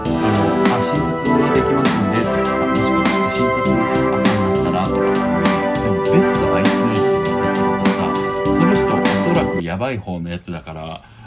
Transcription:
0.05 E2 G3 B3 E4 G4 B4 E5 B5, kick, closed hi-hat, crash
0.35 E2, closed hi-hat
0.65 snare, closed hi-hat
0.95 E2, kick, closed hi-hat
1.25 E2 G3 B3 E4 A4, closed hi-hat
1.55 E2, kick, closed hi-hat
1.85 E2, snare, closed hi-hat
2.15 C2 G3 C4 E4 G4 C5 C6, open hi-hat
2.45 closed hi-hat
2.75 C2, closed hi-hat
3.05 snare, closed hi-hat
3.35 C2, closed hi-hat
3.65 C2 G3 C4 E4 G4, kick, closed hi-hat
3.95 C2, kick, closed hi-hat
4.25 C2, snare, closed hi-hat
4.55 F#1, kick, open hi-hat
4.85 G1 G3 B3 D4 G4 B4 D5 B5, kick, closed hi-hat
5.15 G1, closed hi-hat
5.45 snare, closed hi-hat
5.75 G1, kick, closed hi-hat
6.05 G1 G3 B3 D4 G4, closed hi-hat
6.35 G1, kick, closed hi-hat
6.65 G1, snare, closed hi-hat
6.95 F#1, open hi-hat
7.25 G1 G3 B3 D4 G4, closed hi-hat
7.55 G1, closed hi-hat
7.85 snare, closed hi-hat
8.15 G1, closed hi-hat
8.45 G1 G3 B3 D4 G4, kick, closed hi-hat
8.75 G1, kick, closed hi-hat
9.05 G1, snare, closed hi-hat
9.35 F#1, kick, closed hi-hat

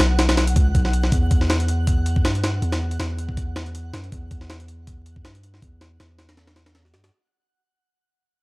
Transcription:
Already playing: F#5
0.00 B1
0.19 snare, closed hi-hat
0.29 snare, closed hi-hat
0.37 snare, closed hi-hat
0.47 closed hi-hat
0.56 C#2, kick, closed hi-hat
0.75 B1, kick, closed hi-hat
0.85 snare
0.93 closed hi-hat
1.04 snare
1.12 E2, kick, closed hi-hat
1.31 kick, closed hi-hat
1.41 snare
1.50 snare, closed hi-hat
1.60 closed hi-hat
1.68 closed hi-hat
1.87 kick, closed hi-hat
2.06 closed hi-hat
2.16 kick
2.25 G2, snare, closed hi-hat
2.35 closed hi-hat
2.44 snare, closed hi-hat
2.62 E2, closed hi-hat
2.72 snare, closed hi-hat
2.91 closed hi-hat
3.00 E2, snare, closed hi-hat
3.19 closed hi-hat
3.29 kick
3.37 kick, closed hi-hat
3.56 snare, closed hi-hat
3.66 closed hi-hat
3.75 closed hi-hat
3.93 F#2, snare, closed hi-hat
4.04 closed hi-hat
4.12 E2, kick, closed hi-hat
4.31 kick, closed hi-hat
4.41 snare
4.50 snare, closed hi-hat
4.60 closed hi-hat
4.68 closed hi-hat
4.87 kick, closed hi-hat
5.06 closed hi-hat
5.16 kick
5.25 G2, snare, closed hi-hat
5.35 closed hi-hat
5.43 closed hi-hat
5.54 snare
5.62 E2, kick, closed hi-hat
5.81 snare, closed hi-hat
6.00 E2, snare, closed hi-hat
6.19 snare, closed hi-hat
6.29 snare, closed hi-hat
6.37 snare, closed hi-hat
6.47 snare, closed hi-hat
6.56 snare, closed hi-hat
6.66 snare, closed hi-hat
6.75 snare, closed hi-hat
6.85 snare
6.94 G2, snare, closed hi-hat
7.04 snare, closed hi-hat

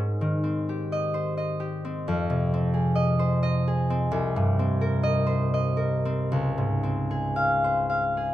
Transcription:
Already playing: G#2 G#3 C4 C5
0.21 D#3
0.44 C4
0.69 G4
0.92 D#5
1.14 C5
1.37 D#5
1.60 G4
1.85 C4
2.08 F2
2.30 C3
2.54 C4
2.74 G#4
2.95 D#5
3.19 C5
3.43 D#5
3.67 G#4
3.90 C4
4.12 C2
4.36 G2
4.59 C4
4.81 A#4
5.03 D#5
5.27 C5
5.54 D#5
5.77 A#4
6.05 C4
6.32 C#2
6.58 G#2
6.83 C4
7.11 G#4
7.36 F5
7.64 C5
7.90 F5
8.17 G#4

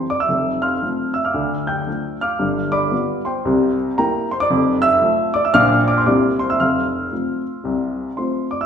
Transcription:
0.10 D5 D6
0.20 E5 E6
0.29 F1 F2
0.62 F5 C6 F6
0.82 F3 A3 C4
1.14 E5 E6
1.25 F5 D6 F6
1.34 D2 D3
1.67 G5 G6
1.87 F3 A3 D4
2.21 F5 D6 F6
2.39 G1 G2
2.72 D5 B5 D6
2.91 G3 B3 F4
3.25 C5 G5 C6
3.45 C2 C3
3.97 G3 A#3 E4 A#4 G5 A#5
4.31 C5 C6
4.40 D5 D6
4.50 F1 F2
4.82 E5 E6
5.02 F3 A3 F4
5.34 D5 D6
5.45 E5 E6
5.54 A#1 A#2 F3 D4 F4 F5 D6 F6
5.88 D5 D6
5.98 C5 C6
6.06 C2 C3 A#3 C4 E4 D5 D6
6.39 C5 C6
6.50 E5 E6
6.60 F1 F2 F5 C6 F6
7.12 A3 C4 F4
7.64 C2 C3
8.17 A3 C4 F4 C5 C6
8.51 D5 D6
8.61 E5 E6

